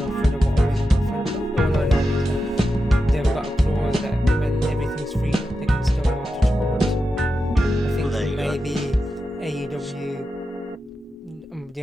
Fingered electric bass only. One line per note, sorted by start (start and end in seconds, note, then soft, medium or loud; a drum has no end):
0.25 muted fingered electric bass stroke soft
0.42 0.56 F#1 medium
0.58 0.86 G#1 loud
0.92 1.05 F#1 medium
1.60 1.87 F1 medium
1.91 2.33 F#1 loud
2.59 2.87 A#1 loud
2.91 3.05 G#1 medium
3.59 3.88 F#1 medium
3.95 muted fingered electric bass stroke soft
4.12 4.26 A#1 medium
4.28 4.87 G#1 medium
5.15 5.30 A#1 medium
5.51 muted fingered electric bass stroke soft
5.69 6.00 B1 medium
6.43 6.74 A#1 medium
6.80 7.12 G1 medium
7.19 7.51 E1 medium
7.57 10.76 F#1 loud